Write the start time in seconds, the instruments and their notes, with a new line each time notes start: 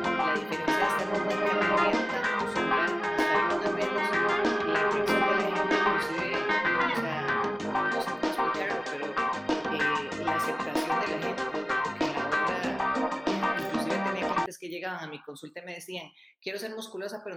Already playing: tonewheel organ F4 C5 D#5 G5
0.04 upright bass F1, clean electric guitar F3, baritone saxophone C4, muted clean electric guitar stroke, kick, closed hi-hat
0.19 clean electric guitar D#3 G#3 C4 G4, muted clean electric guitar stroke, closed hi-hat
0.35 clean electric guitar G#3, muted upright bass stroke, closed hi-hat
0.51 upright bass F2, baritone saxophone D#4, muted clean electric guitar stroke, closed hi-hat
0.67 baritone saxophone D#4, tonewheel organ G#4, muted clean electric guitar stroke, muted upright bass stroke, snare
0.81 upright bass D#2, clean electric guitar D#3 G#3 C4 G4, closed hi-hat
0.90 tonewheel organ A#4
0.98 tonewheel organ G3 G#3 D#4, muted clean electric guitar stroke, kick, closed hi-hat
1.10 clean electric guitar F3, tonewheel organ C5, muted clean electric guitar stroke
1.15 upright bass C2, kick, snare, closed hi-hat
1.29 baritone saxophone C4, tonewheel organ D#5, muted clean electric guitar stroke, kick, closed hi-hat
1.45 clean electric guitar G#3, baritone saxophone D#4, muted clean electric guitar stroke, closed hi-hat
1.53 tonewheel organ F5
1.61 upright bass C2, clean electric guitar D#3 F3 G#3 C4 G4, kick, closed hi-hat
1.73 baritone saxophone F4, tonewheel organ D#5, muted clean electric guitar stroke, closed hi-hat
1.93 clean electric guitar A#3, tonewheel organ C5, muted clean electric guitar stroke, snare
2.09 upright bass F2, muted clean electric guitar stroke, snare, closed hi-hat
2.16 tonewheel organ B4
2.23 clean electric guitar D#3 G#3 C4 G4, muted clean electric guitar stroke, closed hi-hat
2.37 upright bass E1, clean electric guitar G#3, tonewheel organ A#4, muted clean electric guitar stroke, kick, closed hi-hat
2.55 upright bass F1, clean electric guitar F3, baritone saxophone C4, tonewheel organ G#4, muted clean electric guitar stroke, kick, closed hi-hat
2.71 clean electric guitar D#3 G#3 C4 G4, muted clean electric guitar stroke
2.79 tonewheel organ F4
2.87 clean electric guitar G#3, muted clean electric guitar stroke, muted upright bass stroke, closed hi-hat
3.00 upright bass F2, baritone saxophone D#4, tonewheel organ G#4, muted clean electric guitar stroke, closed hi-hat
3.18 baritone saxophone D#4, muted clean electric guitar stroke, muted upright bass stroke, snare
3.35 upright bass D#2, clean electric guitar D#3 G#3 C4 G4, closed hi-hat
3.42 tonewheel organ F4
3.50 tonewheel organ G#3 D#4 G4, muted clean electric guitar stroke, kick, snare, closed hi-hat
3.62 upright bass C2, tonewheel organ D#4, muted clean electric guitar stroke
3.66 clean electric guitar F3, kick, snare, closed hi-hat
3.81 baritone saxophone C4, tonewheel organ C4, muted clean electric guitar stroke, closed hi-hat
3.97 clean electric guitar G#3, baritone saxophone D#4, muted clean electric guitar stroke, closed hi-hat
4.12 upright bass C2, clean electric guitar D#3 F3 G#3 C4 G4, tonewheel organ G#4, kick, snare, closed hi-hat
4.28 baritone saxophone F4, muted clean electric guitar stroke, snare, closed hi-hat
4.43 clean electric guitar A#3, muted clean electric guitar stroke, snare
4.59 upright bass F2, muted clean electric guitar stroke, kick
4.74 clean electric guitar D#3 G#3 C4 G4, muted clean electric guitar stroke, closed hi-hat
4.90 upright bass E1, clean electric guitar G#3, muted clean electric guitar stroke, closed hi-hat
5.06 upright bass F1, clean electric guitar F3, tonewheel organ G3 G#3 D#4, baritone saxophone C4, muted clean electric guitar stroke, kick, closed hi-hat
5.21 clean electric guitar D#3 G#3 C4 G4, muted clean electric guitar stroke
5.37 clean electric guitar G#3, muted clean electric guitar stroke, muted upright bass stroke, closed hi-hat
5.54 upright bass F2, baritone saxophone D#4, muted clean electric guitar stroke, closed hi-hat
5.70 baritone saxophone D#4, tonewheel organ G#4, muted clean electric guitar stroke, muted upright bass stroke, snare
5.86 upright bass D#2, clean electric guitar D#3 G#3 C4 G4
5.91 tonewheel organ A#4
6.02 muted clean electric guitar stroke, kick, snare, open hi-hat
6.12 tonewheel organ C5
6.18 upright bass C2, clean electric guitar F3, muted clean electric guitar stroke, kick, snare, closed hi-hat
6.32 baritone saxophone C4, tonewheel organ G#4, muted clean electric guitar stroke, kick, snare
6.49 clean electric guitar G#3, baritone saxophone D#4, muted clean electric guitar stroke, snare
6.53 tonewheel organ C5
6.65 upright bass C2, clean electric guitar D#3 F3 G#3 C4 G4
6.74 tonewheel organ B4
6.80 baritone saxophone F4, muted clean electric guitar stroke, high tom
6.96 clean electric guitar A#3, tonewheel organ A#4, muted clean electric guitar stroke, mid tom
7.12 upright bass F2, muted clean electric guitar stroke
7.17 tonewheel organ G#4
7.28 upright bass D#2, clean electric guitar D#3 G#3 C4 G4, muted clean electric guitar stroke, floor tom
7.44 upright bass G1, clean electric guitar G#3, muted clean electric guitar stroke, floor tom
7.59 upright bass G#1, tonewheel organ G#2 D#3 A#4 C5 D#5 G5, muted clean electric guitar stroke, kick, closed hi-hat
7.75 clean electric guitar D#3 A#3 C4 G4, closed hi-hat
7.91 tonewheel organ A#3 C4 G4, muted clean electric guitar stroke, closed hi-hat
8.07 upright bass A#1, tonewheel organ C4 G4, muted clean electric guitar stroke, closed hi-hat
8.23 muted clean electric guitar stroke, snare
8.38 clean electric guitar D#3 A#3 C4 G4, tonewheel organ A#3 C4 G4
8.54 tonewheel organ G#2 D#3, muted clean electric guitar stroke, kick, snare, closed hi-hat
8.69 tonewheel organ A#3 C4 G4, muted clean electric guitar stroke, kick, snare, closed hi-hat
8.86 tonewheel organ C4 G4, muted clean electric guitar stroke, closed hi-hat
9.02 tonewheel organ G#2 D#3, muted clean electric guitar stroke, closed hi-hat
9.17 clean electric guitar D#3 A#3 C4 G4, tonewheel organ A#3 C4 G4, muted upright bass stroke, kick, snare, closed hi-hat
9.33 upright bass G#1, muted clean electric guitar stroke, snare, closed hi-hat
9.48 tonewheel organ G#2 D#3, muted clean electric guitar stroke, snare
9.64 upright bass G#2, tonewheel organ A#3 C4 G4, muted clean electric guitar stroke, kick
9.79 clean electric guitar D#3 A#3 C4 G4, tonewheel organ C4 G4, closed hi-hat
9.95 upright bass G1, muted clean electric guitar stroke, closed hi-hat
10.12 upright bass G#1, tonewheel organ G#2 D#3 F5, muted clean electric guitar stroke, kick, closed hi-hat
10.27 clean electric guitar D#3 A#3 C4 G4, closed hi-hat
10.43 tonewheel organ A#3 C4 G4, muted clean electric guitar stroke, closed hi-hat
10.59 upright bass A#1, tonewheel organ C4 G4, muted clean electric guitar stroke, closed hi-hat
10.75 muted clean electric guitar stroke, snare
10.90 clean electric guitar D#3 A#3 C4 G4, tonewheel organ A#3 C4 G4, closed hi-hat
11.06 tonewheel organ G#2 D#3, muted clean electric guitar stroke, kick, closed hi-hat
11.22 tonewheel organ A#3 C4 G4, muted clean electric guitar stroke, kick, snare, closed hi-hat
11.37 tonewheel organ C4 G4, muted clean electric guitar stroke, kick, closed hi-hat
11.54 tonewheel organ G#2 D#3, muted clean electric guitar stroke, snare
11.69 clean electric guitar D#3 A#3 C4 G4, tonewheel organ C4 G4, muted upright bass stroke, kick, closed hi-hat
11.85 upright bass G#1, muted clean electric guitar stroke, closed hi-hat
12.01 muted clean electric guitar stroke, snare
12.16 upright bass G#2, tonewheel organ A#3 C4 G4, muted clean electric guitar stroke, snare, closed hi-hat
12.32 tonewheel organ G#2 D#3, clean electric guitar D#3 A#3 C4 G4, closed hi-hat
12.47 upright bass B1, tonewheel organ A#3 C4 G4, muted clean electric guitar stroke, kick, closed hi-hat
12.63 upright bass C2, tonewheel organ C3 G3 D5 D#5 G5, clean electric guitar C4, muted clean electric guitar stroke, kick, closed hi-hat
12.79 clean electric guitar G3 A#3 D#4 G4, muted clean electric guitar stroke, closed hi-hat
12.95 tonewheel organ A#3 C4 D#4, clean electric guitar C4, closed hi-hat
13.11 upright bass D#2, tonewheel organ C4 D#4, muted clean electric guitar stroke, closed hi-hat
13.27 clean electric guitar G3, muted clean electric guitar stroke, snare
13.42 clean electric guitar G3 A#3 D#4 G4, tonewheel organ A#3 C4 D#4, muted clean electric guitar stroke, closed hi-hat
13.58 tonewheel organ C3 G3, muted clean electric guitar stroke, kick, snare, open hi-hat
13.73 tonewheel organ A#3 C4 D#4, clean electric guitar A#3, muted clean electric guitar stroke, kick, snare, closed hi-hat
13.90 clean electric guitar G3 A#3 D#4 G4, tonewheel organ C4 D#4, closed hi-hat
14.05 tonewheel organ C3 G3, closed hi-hat
14.21 tonewheel organ A#3 C4 D#4, muted clean electric guitar stroke, muted upright bass stroke, kick, closed hi-hat
14.36 upright bass C2, clean electric guitar F3 G3 A#3 D#4 G4, snare, closed hi-hat